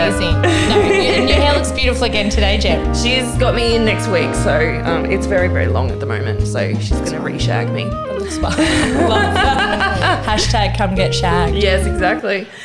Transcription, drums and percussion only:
0.15 kick
0.31 hi-hat pedal, ride
0.66 snare, ride
0.82 ride
1.17 snare
1.33 hi-hat pedal, ride
1.67 snare, ride
1.83 ride
2.34 hi-hat pedal, ride
2.68 snare, ride
2.85 ride
3.35 hi-hat pedal, ride
3.86 ride
4.36 hi-hat pedal, ride
4.87 ride
5.22 snare
5.38 hi-hat pedal, ride
5.89 ride
6.39 snare, hi-hat pedal
6.57 snare
6.73 snare
6.90 kick, crash
7.41 hi-hat pedal, ride
7.91 ride
8.43 hi-hat pedal, ride
8.77 ride
8.93 ride
9.44 hi-hat pedal, ride
9.79 ride
9.95 snare, ride
10.29 kick, ride
10.46 hi-hat pedal
10.96 ride
11.31 kick
11.47 hi-hat pedal, ride
11.82 snare
11.98 ride

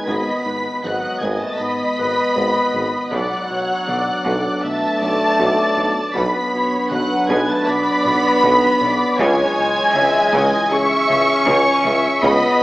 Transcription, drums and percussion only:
0.08 taiko
0.84 taiko mid
1.22 taiko
2.36 taiko
2.74 taiko mid
3.12 taiko
3.88 taiko mid
4.26 taiko
5.40 taiko
5.78 taiko mid
6.16 taiko
6.91 taiko mid
7.29 taiko
8.05 taiko low-mid
8.43 taiko mid
8.81 taiko low
9.19 taiko
9.95 taiko mid
10.33 taiko
11.47 taiko
11.85 taiko mid
12.23 taiko

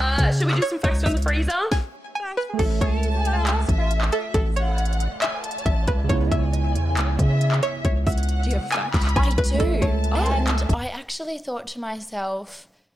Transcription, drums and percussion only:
0.18 kick, closed hi-hat
0.40 closed hi-hat
0.51 clap
0.62 closed hi-hat
0.84 kick, closed hi-hat
1.06 kick, closed hi-hat, open hi-hat
1.11 closed hi-hat
1.17 closed hi-hat
1.22 closed hi-hat
1.28 closed hi-hat
1.50 closed hi-hat
1.72 kick, snare
2.59 kick, closed hi-hat, crash
2.81 kick, closed hi-hat
3.03 closed hi-hat
3.25 closed hi-hat
3.47 clap, closed hi-hat
3.69 kick, closed hi-hat
3.91 closed hi-hat
4.01 clap
4.12 closed hi-hat
4.34 kick, closed hi-hat
4.57 closed hi-hat
4.78 closed hi-hat
4.85 closed hi-hat
4.93 closed hi-hat
5.00 closed hi-hat
5.22 clap, closed hi-hat
5.44 closed hi-hat
5.51 closed hi-hat
5.58 closed hi-hat
5.66 kick, closed hi-hat
5.88 kick, closed hi-hat
6.09 kick, closed hi-hat
6.31 kick, closed hi-hat
6.53 closed hi-hat
6.76 closed hi-hat
6.97 clap, closed hi-hat
7.19 kick, closed hi-hat
7.41 closed hi-hat
7.52 clap
7.63 closed hi-hat
7.85 kick, closed hi-hat
8.07 kick, closed hi-hat, open hi-hat
8.12 closed hi-hat
8.18 closed hi-hat
8.23 closed hi-hat
8.29 closed hi-hat
8.51 closed hi-hat
8.72 clap, closed hi-hat
8.94 kick, clap, closed hi-hat
9.02 clap, closed hi-hat
9.09 closed hi-hat
9.16 kick, cross-stick, closed hi-hat
9.23 closed hi-hat
9.31 closed hi-hat
9.38 kick, closed hi-hat
9.60 kick, closed hi-hat
9.82 kick, closed hi-hat
10.04 closed hi-hat
10.26 closed hi-hat
10.47 clap, closed hi-hat
10.69 kick, closed hi-hat

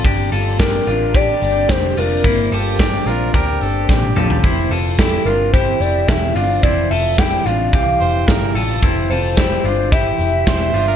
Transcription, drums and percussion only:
0.04 kick, hi-hat pedal, open hi-hat
0.32 hi-hat pedal, open hi-hat
0.59 kick, snare, hi-hat pedal, open hi-hat
0.87 hi-hat pedal, open hi-hat
1.14 kick, hi-hat pedal, open hi-hat
1.41 hi-hat pedal, open hi-hat
1.69 kick, snare, hi-hat pedal, open hi-hat
1.97 hi-hat pedal, open hi-hat
2.24 kick, hi-hat pedal, open hi-hat
2.52 hi-hat pedal, open hi-hat
2.79 kick, snare, hi-hat pedal, open hi-hat
3.07 hi-hat pedal, open hi-hat
3.34 kick, hi-hat pedal, open hi-hat
3.61 hi-hat pedal, open hi-hat
3.89 kick, snare
4.03 high tom
4.17 mid tom
4.30 floor tom
4.44 kick, hi-hat pedal, open hi-hat
4.71 hi-hat pedal, open hi-hat
4.99 kick, snare, hi-hat pedal, open hi-hat
5.26 hi-hat pedal, open hi-hat
5.54 kick, hi-hat pedal, open hi-hat
5.81 hi-hat pedal, open hi-hat
6.08 kick, snare, hi-hat pedal, open hi-hat
6.36 hi-hat pedal, open hi-hat
6.63 kick, hi-hat pedal, open hi-hat
6.91 hi-hat pedal, open hi-hat
7.18 kick, snare, hi-hat pedal, open hi-hat
7.46 hi-hat pedal, open hi-hat
7.73 kick, hi-hat pedal, open hi-hat
8.00 hi-hat pedal, open hi-hat
8.28 kick, snare, hi-hat pedal, open hi-hat
8.56 hi-hat pedal, open hi-hat
8.82 kick, hi-hat pedal, open hi-hat
9.10 hi-hat pedal, open hi-hat
9.37 kick, snare, hi-hat pedal, open hi-hat
9.65 hi-hat pedal, open hi-hat
9.92 kick, hi-hat pedal, open hi-hat
10.19 hi-hat pedal, open hi-hat
10.47 kick, snare, hi-hat pedal, open hi-hat
10.74 hi-hat pedal, open hi-hat

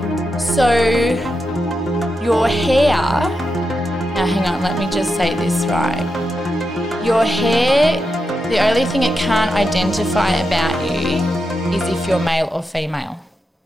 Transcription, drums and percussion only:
0.02 closed hi-hat
0.18 closed hi-hat
0.33 closed hi-hat
0.48 closed hi-hat
0.64 closed hi-hat
0.79 closed hi-hat
0.94 closed hi-hat, percussion blips
1.10 closed hi-hat
1.25 closed hi-hat
1.40 closed hi-hat
1.56 closed hi-hat
1.71 closed hi-hat
1.86 closed hi-hat
2.02 closed hi-hat, percussion blips
2.17 closed hi-hat
2.32 closed hi-hat
2.48 closed hi-hat
2.63 closed hi-hat
2.78 closed hi-hat
2.94 closed hi-hat
3.09 closed hi-hat
3.24 closed hi-hat
3.40 closed hi-hat, percussion blips
3.55 closed hi-hat
3.70 closed hi-hat
3.85 closed hi-hat
4.01 closed hi-hat
4.16 closed hi-hat
4.31 closed hi-hat
4.46 closed hi-hat
4.62 closed hi-hat
4.77 closed hi-hat
4.92 closed hi-hat
5.08 closed hi-hat
5.23 closed hi-hat
5.38 closed hi-hat
5.53 closed hi-hat
5.68 closed hi-hat
5.84 closed hi-hat, percussion blips
5.99 closed hi-hat
6.15 closed hi-hat, percussion blips
6.30 closed hi-hat
6.45 closed hi-hat
6.61 closed hi-hat
6.76 closed hi-hat
6.91 closed hi-hat, percussion blips
7.06 closed hi-hat
7.22 closed hi-hat
7.37 closed hi-hat
7.52 closed hi-hat
7.68 closed hi-hat
7.83 closed hi-hat
7.98 closed hi-hat
8.14 closed hi-hat
8.29 closed hi-hat, percussion blips
8.44 closed hi-hat
8.60 closed hi-hat
8.75 closed hi-hat
8.90 closed hi-hat
9.06 closed hi-hat
9.21 closed hi-hat
9.36 closed hi-hat
9.51 closed hi-hat
9.67 closed hi-hat
9.82 closed hi-hat
9.97 closed hi-hat
10.13 closed hi-hat
10.28 closed hi-hat
10.43 closed hi-hat
10.58 closed hi-hat
10.74 closed hi-hat, percussion blips
10.89 closed hi-hat
11.04 closed hi-hat
11.19 closed hi-hat
11.35 closed hi-hat
11.50 closed hi-hat
11.65 closed hi-hat
11.81 closed hi-hat, percussion blips
11.96 closed hi-hat
12.11 closed hi-hat

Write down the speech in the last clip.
So, your hair, now hang on, let me just say this right. Your hair, the only thing it can't identify about you is if you're male or female.